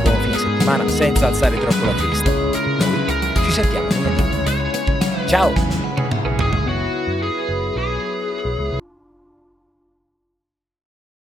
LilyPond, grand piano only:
<<
  \new Staff \with { instrumentName = "Grand piano" } { \time 4/4 \key cis \dorian \tempo 4 = 109 <gis b dis' ais'>1 | <gis cis' e' cis''>2.~ <gis cis' e' cis''>8 <gis cis' e' cis''>8~ | <gis cis' e' cis''>2.~ <gis cis' e' cis''>8 r8 | <b e' fis' cis''>1 | }
  \new Staff \with { instrumentName = "Grand piano" } { \clef bass \time 4/4 \key cis \dorian gis,4. r2 r8 | cis4. r2 cis8~ | cis4 r2. | r1 | }
>>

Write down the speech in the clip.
buon fine settimana senza alzare troppo la crista. Noi ci sentiamo lunedì. Ciao!